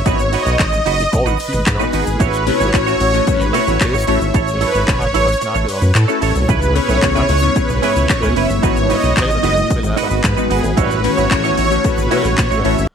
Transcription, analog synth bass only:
X:1
M:4/4
L:1/16
Q:1/4=112
K:Alyd
V:1 name="Analog synth bass" clef=bass
G,,,3 B,,, G,,,2 F,,,2 z G,,, z G,,, G,, z G,,, G,,, | A,,,3 G,,, A,,,2 A,,,2 z G,,, z A,,, z A,,, A,,, G,,, | A,,,3 G,,, F,,,2 A,,,2 z A,,, z F,, A,, z A,,, ^B,,, | C,,3 B,,, C,,2 C,,2 z B,,, z C,, z C,, F,,, =G,,, |
G,,,3 B,,, G,,,2 F,,,2 z G,,, z G,,, G,, z G,,, G,,, | A,,,3 G,,, A,,,2 A,,,2 z G,,, z A,,, z A,,, A,,, G,,, |]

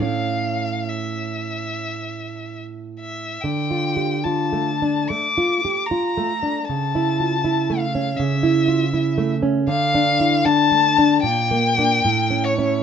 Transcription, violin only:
X:1
M:4/4
L:1/8
Q:1/4=75
K:Dm
V:1 name="Violin"
f2 e4 z e | g2 a2 d'2 b2 | a3 f e3 z | f2 a2 g3 ^c |]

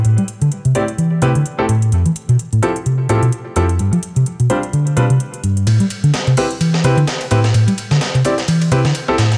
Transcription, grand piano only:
X:1
M:4/4
L:1/16
Q:"Swing 16ths" 1/4=128
K:Am
V:1 name="Grand piano"
z6 [A,,CEGd] z3 [A,,CEGB] z2 [A,,CEGA] z2 | z6 [F,CEGA] z3 [F,CEGA] z3 [F,CEGA] z | z6 [G,CDFc] z3 [G,CDFB] z4 z | z6 [CEGB] z3 [CEGB] z3 [CEGB] z |
z6 [CEGd] z3 [CEGB] z2 [CEGA] z2 |]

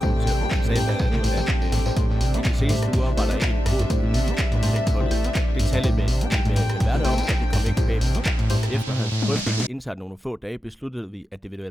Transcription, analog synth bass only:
X:1
M:4/4
L:1/8
Q:"Swing 16ths" 1/4=124
K:Am
V:1 name="Analog synth bass" clef=bass
z A,,, z A,, z A,,, z A,,, | z A,,, z A,, z A,,, z A,,, | z A,,, z A,, z A,,, z A,,, | z A,,, z A,, z A,,, z A,,, |
z A,,, z A,, z4 |]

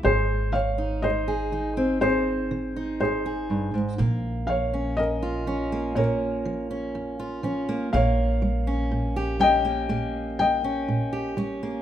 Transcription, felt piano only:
X:1
M:4/4
L:1/16
Q:1/4=61
K:Ab
V:1 name="Felt piano"
[Ac]2 [df]2 [ce]4 [Ac]4 [Ac]3 z | z2 [df]2 [Be]4 [Bd]6 z2 | [df]6 [eg]4 [eg]4 z2 |]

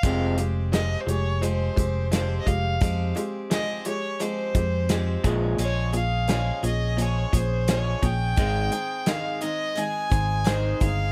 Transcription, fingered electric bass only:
X:1
M:4/4
L:1/8
Q:1/4=86
K:Fm
V:1 name="Fingered electric bass" clef=bass
F,,,3 F,,,2 F,,,2 F,,, | F,, z4 F,,2 B,,, | B,,,3 B,,,2 B,,,2 B,,, | A,,, z4 A,,,2 G,,, |]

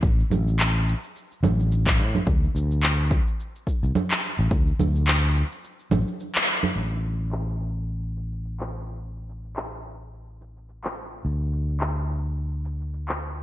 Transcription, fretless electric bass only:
X:1
M:4/4
L:1/16
Q:"Swing 16ths" 1/4=107
K:Dmix
V:1 name="Fretless electric bass" clef=bass
A,,, z A,,,4 z4 A,,,4 A,, z | D,, z D,,4 z4 z C,, z3 A,,, | D,, z D,,4 z4 A,,, z4 z | A,,,16- |
A,,,16 | D,,16 |]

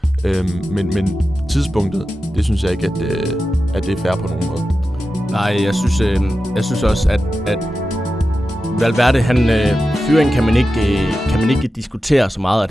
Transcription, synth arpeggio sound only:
X:1
M:4/4
L:1/16
Q:1/4=103
K:Dlyd
V:1 name="Synth arpeggio sound" clef=bass
E, z A, E, E, z A, E, E, z A, E, E, z A, E, | E, z C E, E, z C E, E, z C E, E, z C E, | F, z D F, F, z D F, F, z D F, F, z D F, | E, z A, E, E, z A, E, E, z A, E, E, z A, E, |
z16 |]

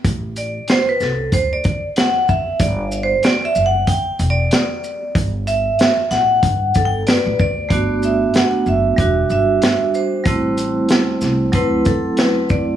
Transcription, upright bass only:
X:1
M:4/4
L:1/16
Q:"Swing 16ths" 1/4=94
K:G
V:1 name="Upright bass" clef=bass
A,,,4 z2 C,,2 D,,2 z6 | G,,,4 z2 F,,,2 z2 E,,,2 z4 | G,,,4 z2 A,,,2 G,,2 G,,,2 z A,,, D,,2 | G,,,4 z2 F,,,2 E,,,2 G,,,2 z4 |
A,,,4 z2 C,,2 D,,2 z6 |]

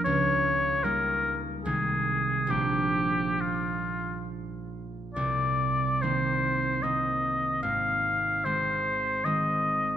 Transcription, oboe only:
X:1
M:3/4
L:1/8
Q:1/4=72
K:Eb
V:1 name="Oboe"
_d2 B z A2 | G2 F2 z2 | d2 c2 e2 | f2 c2 e2 |]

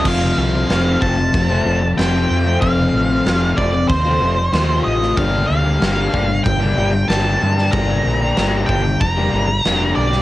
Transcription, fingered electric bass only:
X:1
M:4/4
L:1/8
Q:1/4=94
K:Fmix
V:1 name="Fingered electric bass" clef=bass
F,,, C,, F,,, F,,, F,,, F,,, F,,, F,, | F,,, A,,, F,,, F,,, E,, F,,, E,, A,,, | G,,, D,, G,,, G,,, G,,, G,,, G,,, G,, | G,,, B,,, G,,, G,,, F,,, G,,, F,,, =B,,, |]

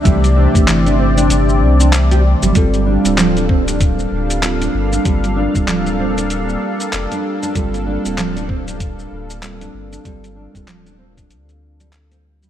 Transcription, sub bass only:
X:1
M:4/4
L:1/16
Q:"Swing 16ths" 1/4=96
K:Gm
V:1 name="Sub bass" clef=bass
C,,3 G,,,4- G,,, G,,,2 C,,4- C,, G,,, | G,,,3 D,,,6- D,,, D,,,4 G,,, z | G,,,3 D,,,6- D,,, z2 F,,, z3 | G,,,3 D,,,6- D,,, D,,,4 G,,, z |
G,,,3 D,,,4- D,,, D,,8 |]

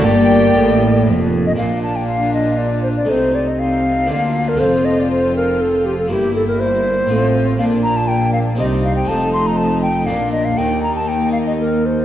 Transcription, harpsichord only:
X:1
M:3/4
L:1/8
Q:1/4=120
K:Gm
V:1 name="Harpsichord"
[B,DG]6 | [K:Bb] [B,DF]6 | [A,E]4 [B,DF]2 | [A,CF]6 |
[B,=E]4 [CF]2 | [DF]4 [CEG]2 | [CEF]4 [B,DF]2 | [B,E]6 |]
V:2 name="Harpsichord" clef=bass
G,,2 A,,2 F,,2 | [K:Bb] B,,6 | C,4 D,2 | F,,6 |
G,,4 A,,2 | B,,4 C,2 | F,,4 B,,2 | E,,6 |]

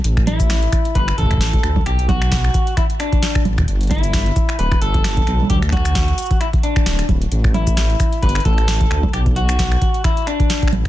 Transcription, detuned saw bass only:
X:1
M:4/4
L:1/8
Q:"Swing 16ths" 1/4=132
K:Bphr
V:1 name="Detuned saw bass" clef=bass
A,,,3 z G,,, A,,,2 D,, | B,,,3 z4 A,,, | G,,,3 z D,,, G,,,2 B,,, | D,,3 z3 D,,, D,,, |
A,,,3 z G,,, A,,,2 D,, | B,,,3 z4 A,,, |]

